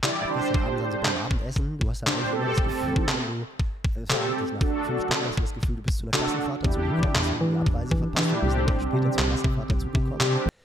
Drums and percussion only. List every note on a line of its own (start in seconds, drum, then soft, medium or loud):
0.03 snare medium
0.03 clap loud
0.54 kick loud
1.05 snare medium
1.05 clap loud
1.31 kick loud
1.56 kick medium
1.81 kick medium
2.06 snare medium
2.06 clap loud
2.58 kick loud
2.96 kick medium
3.08 snare medium
3.08 clap loud
3.60 kick medium
3.85 kick medium
4.10 snare medium
4.10 clap loud
4.61 kick loud
5.11 snare medium
5.11 clap loud
5.37 kick loud
5.63 kick medium
5.88 kick medium
6.13 snare medium
6.13 clap loud
6.64 kick loud
7.03 kick medium
7.15 snare medium
7.15 clap loud
7.66 kick medium
7.91 kick medium
8.17 snare medium
8.17 clap loud
8.68 kick loud
9.18 snare medium
9.18 clap loud
9.44 kick loud
9.70 kick medium
9.95 kick medium
10.20 snare medium
10.20 clap loud